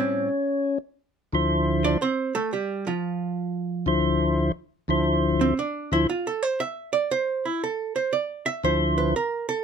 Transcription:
0.00 0.27 A2 medium
0.00 0.27 G3 soft
0.00 0.28 C4 medium
0.00 0.28 C#4 medium
0.00 0.78 C#4 medium
1.33 1.97 D2 medium
1.33 1.97 D3 medium
1.33 1.97 F3 medium
1.33 1.98 E4 medium
1.33 1.98 C5 medium
1.84 2.01 D4 medium
1.84 2.00 D5 medium
2.02 2.35 C4 medium
2.02 2.34 C5 medium
2.35 2.51 A3 medium
2.35 2.51 A4 medium
2.53 2.85 G3 medium
2.53 2.85 G4 medium
2.87 4.01 F3 medium
2.87 4.01 F4 medium
3.86 4.51 D2 medium
3.86 4.51 D3 medium
3.86 4.52 F3 medium
3.86 4.52 E4 medium
3.86 4.52 C5 medium
4.88 5.53 D2 medium
4.88 5.54 D3 medium
4.88 5.54 F3 medium
4.88 5.54 E4 medium
4.88 5.54 C5 medium
5.41 5.57 C4 medium
5.59 5.91 D4 medium
5.92 6.07 D2 medium
5.92 6.07 D3 medium
5.92 6.07 F3 medium
5.92 6.07 E4 medium
5.92 6.08 E4 medium
5.92 6.07 C5 medium
6.10 6.25 F4 medium
6.27 6.43 A4 medium
6.43 6.59 C5 medium
6.60 6.92 E5 medium
6.93 7.09 D5 medium
7.11 7.44 C5 medium
7.45 7.61 E4 medium
7.64 7.95 A4 medium
7.96 8.12 C5 medium
8.13 8.45 D5 medium
8.46 8.62 E5 medium
8.64 9.14 D2 medium
8.64 9.14 D3 medium
8.64 9.15 F3 soft
8.64 9.15 E4 medium
8.64 8.97 C5 medium
8.64 9.15 C5 medium
8.98 9.14 B4 medium
9.16 9.48 A#4 medium
9.49 9.63 A4 medium

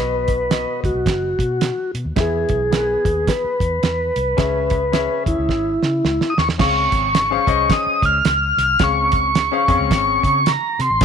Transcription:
0.00 0.64 B1 loud
0.00 0.80 B2 medium
0.00 0.35 B3 medium
0.00 0.35 F#4 medium
0.00 0.80 B4 loud
0.00 0.35 D#5 medium
0.28 kick medium
0.28 closed hi-hat medium
0.50 1.26 B3 medium
0.50 1.26 F#4 medium
0.50 1.26 D#5 medium
0.50 snare loud
0.50 closed hi-hat medium
0.83 0.93 C#2 medium
0.83 1.91 F#4 medium
0.83 kick medium
0.83 closed hi-hat medium
0.94 1.03 B1 medium
1.06 1.33 F#1 medium
1.06 kick medium
1.06 snare loud
1.06 closed hi-hat medium
1.38 1.70 B2 loud
1.38 kick medium
1.38 closed hi-hat medium
1.61 snare loud
1.61 closed hi-hat medium
1.94 2.04 B2 medium
1.94 closed hi-hat medium
2.05 2.14 D#2 medium
2.16 2.43 E2 loud
2.16 3.01 E3 medium
2.16 2.56 B3 medium
2.16 2.57 G#4 medium
2.16 2.57 E5 medium
2.16 kick loud
2.16 snare loud
2.16 closed hi-hat medium
2.20 3.33 G#4 loud
2.49 2.95 B1 medium
2.49 kick medium
2.49 closed hi-hat medium
2.71 3.47 B3 medium
2.71 3.47 G#4 medium
2.71 2.80 A#4 medium
2.71 snare loud
2.71 closed hi-hat medium
2.79 3.51 B4 medium
3.05 3.23 D#2 medium
3.05 kick loud
3.05 closed hi-hat medium
3.27 5.24 B4 loud
3.27 kick medium
3.27 snare loud
3.27 closed hi-hat medium
3.44 muted fingered electric bass stroke soft
3.60 3.79 E2 medium
3.60 kick medium
3.60 closed hi-hat medium
3.83 4.10 E2 medium
3.83 snare loud
3.83 closed hi-hat medium
4.16 4.34 C2 loud
4.16 closed hi-hat medium
4.37 5.07 C#2 medium
4.37 5.23 C#3 medium
4.37 4.77 C#4 medium
4.37 4.78 G#4 medium
4.37 4.78 E5 loud
4.37 kick loud
4.37 snare loud
4.37 closed hi-hat medium
4.70 kick medium
4.70 closed hi-hat medium
4.92 5.68 C#4 medium
4.92 5.69 G#4 medium
4.92 5.69 E5 medium
4.92 snare loud
4.92 closed hi-hat medium
5.26 5.36 D#2 medium
5.26 6.34 E4 medium
5.26 kick medium
5.26 closed hi-hat medium
5.38 5.47 C#2 medium
5.49 5.76 G#1 medium
5.49 kick medium
5.49 snare medium
5.83 6.01 C#3 medium
5.83 snare medium
6.04 6.18 C#2 medium
6.04 snare medium
6.21 snare medium
6.30 6.38 D#6 medium
6.37 6.47 D#2 medium
6.37 6.48 C#6 medium
6.37 snare loud
6.48 6.57 E2 medium
6.48 snare medium
6.58 6.86 C#2 loud
6.58 7.44 C#3 medium
6.58 7.06 C4 medium
6.58 7.06 C#4 medium
6.58 7.06 G#4 medium
6.58 7.07 F5 medium
6.58 7.74 C#6 loud
6.58 kick loud
6.58 snare loud
6.58 crash loud
6.92 7.37 G#1 medium
6.92 kick loud
6.92 closed hi-hat medium
7.15 snare loud
7.15 closed hi-hat medium
7.31 7.42 C#4 medium
7.31 7.42 G#4 medium
7.31 7.42 C5 medium
7.31 7.43 F5 loud
7.46 7.66 C2 loud
7.46 8.16 C#4 medium
7.46 8.16 G#4 medium
7.46 8.16 C5 medium
7.46 8.17 D#5 loud
7.46 kick loud
7.46 closed hi-hat medium
7.70 8.05 D#6 loud
7.70 kick medium
7.70 snare loud
7.70 closed hi-hat medium
7.86 muted fingered electric bass stroke soft
8.02 8.21 C#2 loud
8.02 8.84 F6 loud
8.02 kick medium
8.02 closed hi-hat medium
8.24 8.52 C#2 medium
8.24 snare loud
8.24 closed hi-hat loud
8.57 8.76 C2 loud
8.57 snare soft
8.57 closed hi-hat medium
8.79 9.48 C#2 loud
8.79 9.65 C#3 medium
8.79 9.27 C4 medium
8.79 9.27 C#4 medium
8.79 9.27 G#4 medium
8.79 9.28 F5 medium
8.79 kick loud
8.79 snare loud
8.79 closed hi-hat loud
8.84 10.52 C#6 loud
9.12 kick medium
9.12 closed hi-hat medium
9.35 snare loud
9.35 closed hi-hat medium
9.52 9.62 C#4 medium
9.52 9.63 G#4 medium
9.52 9.63 C5 medium
9.52 9.63 F5 loud
9.68 9.77 F2 loud
9.68 10.37 C4 medium
9.68 10.37 C#4 loud
9.68 10.37 G#4 medium
9.68 10.37 F5 loud
9.68 kick loud
9.68 closed hi-hat medium
9.79 9.88 C#2 medium
9.91 10.17 G#1 loud
9.91 kick medium
9.91 snare loud
9.91 closed hi-hat medium
10.23 10.55 C#3 loud
10.23 kick medium
10.23 closed hi-hat medium
10.46 10.81 A#5 loud
10.46 snare loud
10.46 closed hi-hat medium
10.79 10.88 C3 loud
10.79 11.03 C6 medium
10.79 snare soft
10.79 closed hi-hat medium
10.90 10.99 A1 loud
11.01 11.05 A#2 medium
11.01 11.05 C#4 medium
11.01 11.05 G#4 medium
11.01 kick loud
11.01 snare loud
11.01 closed hi-hat loud

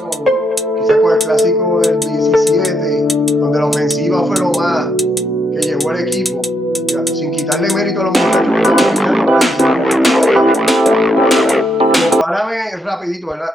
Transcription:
0.00 4.12 A4 medium
0.00 3.10 E5 medium
0.00 1.59 B5 medium
0.12 closed hi-hat soft
0.26 0.52 C5 medium
0.57 4.12 D4 medium
0.57 closed hi-hat medium
0.89 1.39 A4 medium
1.21 closed hi-hat medium
1.39 closed hi-hat soft
1.84 closed hi-hat medium
2.02 closed hi-hat soft
2.33 2.79 A4 medium
2.47 closed hi-hat medium
2.65 closed hi-hat soft
3.10 6.64 B3 medium
3.10 closed hi-hat medium
3.17 6.65 F#4 medium
3.28 closed hi-hat soft
3.73 closed hi-hat medium
3.91 closed hi-hat soft
4.08 9.17 B4 medium
4.36 closed hi-hat medium
4.54 closed hi-hat soft
4.99 closed hi-hat medium
5.17 closed hi-hat soft
5.62 9.17 E4 medium
5.62 closed hi-hat medium
5.81 closed hi-hat soft
6.12 closed hi-hat soft
6.26 closed hi-hat medium
6.44 closed hi-hat soft
6.49 9.14 F#5 medium
6.75 closed hi-hat soft
6.89 closed hi-hat medium
7.07 closed hi-hat soft
7.38 closed hi-hat soft
7.52 closed hi-hat medium
7.70 closed hi-hat soft
8.15 8.44 A1 medium
8.15 8.41 C4 medium
8.15 8.41 E4 medium
8.15 8.41 G4 medium
8.15 12.21 A4 medium
8.15 8.41 B4 medium
8.15 snare soft
8.15 closed hi-hat medium
8.33 closed hi-hat medium
8.46 8.76 A1 loud
8.51 12.21 E5 medium
8.64 8.89 C4 medium
8.64 8.89 E4 medium
8.64 8.89 G4 medium
8.64 8.89 B4 medium
8.64 closed hi-hat soft
8.78 9.07 G1 medium
8.78 snare soft
8.78 closed hi-hat medium
8.84 11.70 B5 medium
8.96 closed hi-hat soft
9.09 9.25 A1 medium
9.28 9.41 C4 medium
9.28 9.41 E4 medium
9.28 9.41 G4 medium
9.28 9.41 B4 medium
9.41 snare soft
9.41 closed hi-hat medium
9.59 10.51 C2 medium
9.59 9.73 C4 medium
9.59 9.73 E4 medium
9.59 9.73 G4 medium
9.59 9.73 B4 loud
9.59 closed hi-hat soft
9.91 closed hi-hat soft
10.05 snare medium
10.05 closed hi-hat medium
10.23 closed hi-hat soft
10.36 10.54 C4 medium
10.36 10.54 E4 medium
10.36 10.54 G4 medium
10.36 10.54 B4 loud
10.54 10.65 A1 medium
10.54 closed hi-hat soft
10.67 10.94 C4 medium
10.67 12.21 D4 medium
10.67 10.94 E4 medium
10.67 10.94 G4 medium
10.67 10.94 A4 medium
10.67 snare medium
10.67 closed hi-hat medium
10.86 11.29 A1 medium
10.86 closed hi-hat medium
11.17 11.41 C4 medium
11.17 11.41 E4 medium
11.17 11.41 G4 medium
11.17 11.41 A4 medium
11.30 11.60 C2 medium
11.30 snare medium
11.30 closed hi-hat medium
11.49 closed hi-hat medium
11.80 11.94 C4 medium
11.80 11.94 E4 medium
11.80 11.94 G4 medium
11.80 11.94 A4 medium
11.94 snare medium
11.94 closed hi-hat medium
12.12 12.21 C4 medium
12.12 12.21 E4 medium
12.12 12.21 G4 medium
12.12 12.21 A4 loud
12.12 closed hi-hat medium

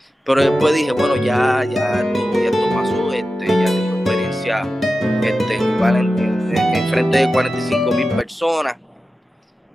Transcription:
0.35 1.88 D3 soft
0.35 1.14 D3 medium
0.35 0.93 C#4 soft
0.35 1.89 F#4 soft
0.35 1.90 A4 soft
0.40 0.94 F#4 soft
0.40 0.94 A4 medium
0.40 0.58 A4 medium
0.40 1.90 C#5 soft
0.40 1.91 E5 soft
0.61 0.99 B4 medium
0.97 1.32 C#4 medium
0.97 1.32 F#4 medium
0.97 1.32 A4 medium
0.97 1.71 C#5 medium
1.15 1.90 A2 medium
1.35 1.90 C#4 soft
1.35 1.90 F#4 medium
1.35 1.90 A4 medium
1.76 2.14 D#5 medium
1.89 2.66 G#3 soft
1.89 2.67 F#4 soft
1.89 2.68 A#4 soft
1.93 2.68 G#3 medium
1.93 2.18 B3 soft
1.93 2.18 F#4 soft
1.93 2.18 A#4 soft
1.93 2.69 D#5 soft
2.15 2.33 B4 medium
2.32 2.69 B3 medium
2.32 2.69 F#4 soft
2.32 2.69 A#4 soft
2.32 2.52 A#4 medium
2.53 3.25 A4 medium
2.66 3.43 G3 soft
2.66 3.44 F4 soft
2.66 3.44 A4 soft
2.70 3.45 G3 medium
2.70 2.86 B3 medium
2.70 2.86 F4 soft
2.70 2.86 A4 medium
2.70 3.45 B4 soft
2.70 3.46 D5 soft
2.90 3.44 B3 soft
2.90 3.44 F4 soft
2.90 3.44 A4 medium
3.44 4.21 F#3 medium
3.44 4.01 C#4 medium
3.44 4.01 E4 medium
3.44 4.96 F#4 soft
3.44 4.97 A4 soft
3.44 4.01 A4 soft
3.44 4.98 C#5 soft
3.49 3.66 A4 medium
3.49 4.99 E5 soft
3.66 4.06 B4 medium
4.05 4.59 C#4 soft
4.05 4.60 E4 soft
4.05 4.60 A4 medium
4.05 4.82 C#5 medium
4.24 4.99 C#3 medium
4.63 4.88 C#4 soft
4.63 4.88 E4 soft
4.63 4.88 A4 medium
4.82 5.22 D#5 medium
5.00 5.76 B2 medium
5.00 5.56 A3 soft
5.00 5.56 C4 soft
5.00 5.56 D#4 medium
5.00 6.51 F#4 soft
5.00 6.52 A4 soft
5.00 6.53 C5 soft
5.04 6.54 D#5 soft
5.22 5.39 C5 medium
5.40 5.60 B4 medium
5.58 6.13 A3 soft
5.58 6.14 C4 soft
5.58 6.14 D#4 medium
5.58 6.33 A4 medium
5.78 6.53 F#3 medium
6.17 6.52 A3 soft
6.17 6.53 C4 soft
6.17 6.52 D#4 soft
6.51 8.04 E3 soft
6.51 7.30 E3 medium
6.51 6.80 B3 soft
6.51 6.80 D4 soft
6.51 8.05 G4 soft
6.51 8.06 B4 soft
6.56 6.80 G4 soft
6.56 8.07 D5 soft
6.56 6.74 F#5 medium
6.56 8.08 F#5 soft
6.75 7.13 E5 medium
6.94 7.49 B3 soft
6.94 7.49 D4 soft
6.94 7.49 G4 medium
7.13 7.33 F#5 medium
7.33 8.08 B2 medium
7.33 7.71 E5 medium
7.53 8.07 B3 medium
7.53 8.07 D4 soft
7.53 8.07 G4 medium
7.72 7.91 D5 medium
7.91 8.21 C#5 medium
8.09 8.21 A2 medium
8.09 8.21 G3 soft
8.09 8.21 A#3 soft
8.09 8.21 C#4 medium
8.09 8.21 G4 soft
8.09 8.21 A#4 soft
8.09 8.21 C#5 soft
8.13 8.21 E5 soft

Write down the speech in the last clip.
pero después dije, bueno, ya, ya esto, ya esto pasó, este, ya tengo experiencia este, jugar en, en, frente de 45 mil personas.